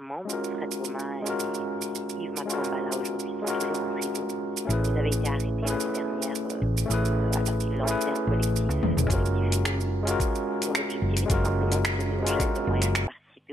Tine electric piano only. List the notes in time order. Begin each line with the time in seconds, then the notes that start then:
0.25 G#3 C#4
0.29 F4 F#4 A#4
1.22 G#3 C#4 F4
1.28 F#4 A#4
2.46 G#3 C#4 F4
2.51 F#4 A#4
3.42 G#3 C#4 F4
3.48 F#4 A#4
4.65 A3 C#4 E4
4.71 G#4 B4
5.62 A3 C#4 E4
5.68 G#4 B4
6.86 A3 C#4 E4
6.92 G#4 B4
7.83 A3 C#4 E4
7.89 G#4 B4
9.06 G#3 C#4 F4
9.12 F#4 A#4
10.03 G#3 C#4 F4
10.09 F#4 A#4
11.26 G#3 C#4 F4
11.32 F#4 A#4
12.22 G#3 C#4
12.27 F4 F#4 A#4